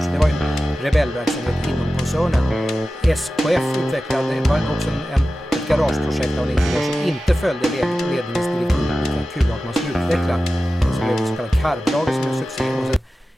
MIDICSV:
0, 0, Header, 1, 3, 480
1, 0, Start_track
1, 0, Tempo, 706714
1, 151, Time_signature, 6, 3, 24, 8
1, 8804, End_track
2, 0, Start_track
2, 0, Title_t, "Picked electric bass"
2, 0, Program_c, 0, 34
2, 0, Note_on_c, 0, 41, 91
2, 151, Note_off_c, 0, 41, 0
2, 151, Note_on_c, 0, 38, 110
2, 260, Note_off_c, 0, 38, 0
2, 277, Note_on_c, 0, 38, 86
2, 493, Note_off_c, 0, 38, 0
2, 995, Note_on_c, 0, 29, 86
2, 1102, Note_off_c, 0, 29, 0
2, 1107, Note_on_c, 0, 29, 84
2, 1562, Note_off_c, 0, 29, 0
2, 1589, Note_on_c, 0, 36, 99
2, 1699, Note_off_c, 0, 36, 0
2, 1703, Note_on_c, 0, 45, 88
2, 1925, Note_off_c, 0, 45, 0
2, 2422, Note_on_c, 0, 48, 105
2, 2644, Note_off_c, 0, 48, 0
2, 2786, Note_on_c, 0, 48, 89
2, 3024, Note_on_c, 0, 33, 108
2, 3034, Note_off_c, 0, 48, 0
2, 3137, Note_off_c, 0, 33, 0
2, 3146, Note_on_c, 0, 33, 80
2, 3366, Note_off_c, 0, 33, 0
2, 3873, Note_on_c, 0, 36, 87
2, 3982, Note_off_c, 0, 36, 0
2, 3997, Note_on_c, 0, 38, 85
2, 4447, Note_off_c, 0, 38, 0
2, 4464, Note_on_c, 0, 41, 105
2, 4576, Note_off_c, 0, 41, 0
2, 4588, Note_on_c, 0, 50, 87
2, 4807, Note_off_c, 0, 50, 0
2, 5316, Note_on_c, 0, 53, 104
2, 5532, Note_off_c, 0, 53, 0
2, 5674, Note_on_c, 0, 53, 90
2, 5910, Note_on_c, 0, 38, 102
2, 5920, Note_off_c, 0, 53, 0
2, 6019, Note_off_c, 0, 38, 0
2, 6040, Note_on_c, 0, 38, 87
2, 6254, Note_off_c, 0, 38, 0
2, 6758, Note_on_c, 0, 41, 93
2, 6864, Note_off_c, 0, 41, 0
2, 6882, Note_on_c, 0, 41, 82
2, 7330, Note_off_c, 0, 41, 0
2, 7346, Note_on_c, 0, 36, 101
2, 7458, Note_off_c, 0, 36, 0
2, 7480, Note_on_c, 0, 45, 90
2, 7695, Note_off_c, 0, 45, 0
2, 8200, Note_on_c, 0, 48, 101
2, 8416, Note_off_c, 0, 48, 0
2, 8557, Note_on_c, 0, 48, 89
2, 8800, Note_off_c, 0, 48, 0
2, 8804, End_track
3, 0, Start_track
3, 0, Title_t, "Drums"
3, 149, Note_on_c, 9, 36, 104
3, 149, Note_on_c, 9, 51, 108
3, 217, Note_off_c, 9, 36, 0
3, 217, Note_off_c, 9, 51, 0
3, 388, Note_on_c, 9, 51, 69
3, 456, Note_off_c, 9, 51, 0
3, 630, Note_on_c, 9, 36, 80
3, 633, Note_on_c, 9, 51, 76
3, 698, Note_off_c, 9, 36, 0
3, 701, Note_off_c, 9, 51, 0
3, 865, Note_on_c, 9, 38, 112
3, 865, Note_on_c, 9, 51, 104
3, 933, Note_off_c, 9, 38, 0
3, 933, Note_off_c, 9, 51, 0
3, 1112, Note_on_c, 9, 51, 80
3, 1179, Note_off_c, 9, 51, 0
3, 1351, Note_on_c, 9, 51, 79
3, 1419, Note_off_c, 9, 51, 0
3, 1587, Note_on_c, 9, 36, 112
3, 1589, Note_on_c, 9, 51, 98
3, 1655, Note_off_c, 9, 36, 0
3, 1656, Note_off_c, 9, 51, 0
3, 1826, Note_on_c, 9, 51, 74
3, 1893, Note_off_c, 9, 51, 0
3, 2064, Note_on_c, 9, 51, 78
3, 2065, Note_on_c, 9, 36, 82
3, 2132, Note_off_c, 9, 51, 0
3, 2133, Note_off_c, 9, 36, 0
3, 2300, Note_on_c, 9, 38, 109
3, 2300, Note_on_c, 9, 51, 103
3, 2368, Note_off_c, 9, 38, 0
3, 2368, Note_off_c, 9, 51, 0
3, 2540, Note_on_c, 9, 51, 80
3, 2608, Note_off_c, 9, 51, 0
3, 2787, Note_on_c, 9, 51, 72
3, 2855, Note_off_c, 9, 51, 0
3, 3021, Note_on_c, 9, 51, 101
3, 3025, Note_on_c, 9, 36, 99
3, 3089, Note_off_c, 9, 51, 0
3, 3093, Note_off_c, 9, 36, 0
3, 3269, Note_on_c, 9, 51, 64
3, 3337, Note_off_c, 9, 51, 0
3, 3509, Note_on_c, 9, 36, 80
3, 3515, Note_on_c, 9, 51, 72
3, 3577, Note_off_c, 9, 36, 0
3, 3583, Note_off_c, 9, 51, 0
3, 3751, Note_on_c, 9, 38, 123
3, 3751, Note_on_c, 9, 51, 98
3, 3819, Note_off_c, 9, 38, 0
3, 3819, Note_off_c, 9, 51, 0
3, 3996, Note_on_c, 9, 51, 71
3, 4064, Note_off_c, 9, 51, 0
3, 4229, Note_on_c, 9, 51, 78
3, 4297, Note_off_c, 9, 51, 0
3, 4466, Note_on_c, 9, 49, 99
3, 4468, Note_on_c, 9, 36, 111
3, 4534, Note_off_c, 9, 49, 0
3, 4535, Note_off_c, 9, 36, 0
3, 4705, Note_on_c, 9, 51, 70
3, 4773, Note_off_c, 9, 51, 0
3, 4943, Note_on_c, 9, 51, 77
3, 4946, Note_on_c, 9, 36, 78
3, 5011, Note_off_c, 9, 51, 0
3, 5014, Note_off_c, 9, 36, 0
3, 5188, Note_on_c, 9, 38, 119
3, 5188, Note_on_c, 9, 51, 101
3, 5256, Note_off_c, 9, 38, 0
3, 5256, Note_off_c, 9, 51, 0
3, 5428, Note_on_c, 9, 51, 85
3, 5496, Note_off_c, 9, 51, 0
3, 5671, Note_on_c, 9, 51, 73
3, 5739, Note_off_c, 9, 51, 0
3, 5907, Note_on_c, 9, 51, 106
3, 5908, Note_on_c, 9, 36, 110
3, 5975, Note_off_c, 9, 51, 0
3, 5976, Note_off_c, 9, 36, 0
3, 6147, Note_on_c, 9, 51, 73
3, 6215, Note_off_c, 9, 51, 0
3, 6389, Note_on_c, 9, 36, 82
3, 6390, Note_on_c, 9, 51, 81
3, 6457, Note_off_c, 9, 36, 0
3, 6458, Note_off_c, 9, 51, 0
3, 6629, Note_on_c, 9, 38, 117
3, 6629, Note_on_c, 9, 51, 99
3, 6697, Note_off_c, 9, 38, 0
3, 6697, Note_off_c, 9, 51, 0
3, 6867, Note_on_c, 9, 51, 73
3, 6935, Note_off_c, 9, 51, 0
3, 7106, Note_on_c, 9, 51, 76
3, 7174, Note_off_c, 9, 51, 0
3, 7348, Note_on_c, 9, 51, 104
3, 7349, Note_on_c, 9, 36, 115
3, 7416, Note_off_c, 9, 51, 0
3, 7417, Note_off_c, 9, 36, 0
3, 7590, Note_on_c, 9, 51, 64
3, 7658, Note_off_c, 9, 51, 0
3, 7829, Note_on_c, 9, 36, 77
3, 7829, Note_on_c, 9, 51, 70
3, 7897, Note_off_c, 9, 36, 0
3, 7897, Note_off_c, 9, 51, 0
3, 8063, Note_on_c, 9, 38, 121
3, 8063, Note_on_c, 9, 51, 100
3, 8131, Note_off_c, 9, 38, 0
3, 8131, Note_off_c, 9, 51, 0
3, 8304, Note_on_c, 9, 51, 72
3, 8372, Note_off_c, 9, 51, 0
3, 8541, Note_on_c, 9, 51, 71
3, 8609, Note_off_c, 9, 51, 0
3, 8783, Note_on_c, 9, 51, 98
3, 8804, Note_off_c, 9, 51, 0
3, 8804, End_track
0, 0, End_of_file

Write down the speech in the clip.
Så det var ju en rebellverksamhet inom koncernen. SKF utvecklade, var det också en, en, ett garageprojekt av en ingenjör som inte följde ledningens direktiv vilka kullager man skulle utveckla. Eh, så blev det så kallade karvlager som blev succé. Och sen